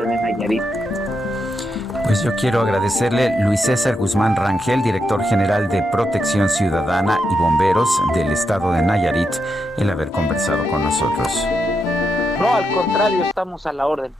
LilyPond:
<<
  \new Staff \with { instrumentName = "Flute" } { \time 6/8 \key c \mixolydian \tempo 4. = 117 f''4 r8 d''8 e''16. c''32 d''8 | c''2 r8 e''8 | d''8 d''8 g''8 a''8 bes''16. a''32 g''8 | e''4. d''4. |
g''4 a''8 a''4 g''8 | f''4 d''8 f''4 e''8 | d''8 d''8 f''8 g''8 f''8 c'''8 | bes''4. c'''4 e''8 |
d''8 r8 g''8 f''4 d''8 | c''2 r8 e''8 | d''8 d''8 g''8 a''8 bes''8 g''8 | e''4. d''4. |
g''4 a''8 a''4 g''8 | }
  \new Staff \with { instrumentName = "Fiddle" } { \time 6/8 \key c \mixolydian r2. | r2. | r2. | r2. |
r2. | r2. | r2. | r2. |
r2. | r2 r8 e'8 | d'16. e'32 d'8 g'8 a'8 bes'8 g'8 | e'4. d'4. |
g'4 a'8 a'4 g'8 | }
  \new Staff \with { instrumentName = "Upright piano" } { \time 6/8 \key c \mixolydian bes,8 f8 g8 d'8 f8 g8 | c8 g8 c'8 e'8 g8 c'8 | g,4. <bes d' g'>4 <bes d' g'>8 | bes,4. <bes d' f'>4 <bes d' f'>8 |
c4. <c' d' g'>4 <c' d' g'>8 | bes,4. <c' d' bes'>4 <c' d' bes'>8 | d,4. <d' f' a'>4 <d' f' a'>8 | c,4. <c' f' g'>4 <c' f' g'>8 |
bes,4. <d' f' bes'>4 <d' f' bes'>8 | c4. <c' d' e'>4 <c' d' e'>8 | g,8 <bes d' g'>8 <bes d' g'>8 d,8 <bes d' g'>8 <bes d' g'>8 | bes,8 <f bes d'>8 <bes d' f'>8 f,8 <bes d' f'>8 <bes d' f'>8 |
c8 <c' d' g'>8 <c' d' g'>8 g,8 <c' d' g'>8 <c' d' g'>8 | }
>>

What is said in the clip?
de Nayarit. Pues yo quiero agradecerle Luis César Guzmán Rangel, director general de Protección Ciudadana y Bomberos del estado de Nayarit, el haber conversado con nosotros. No, al contrario, estamos a la orden.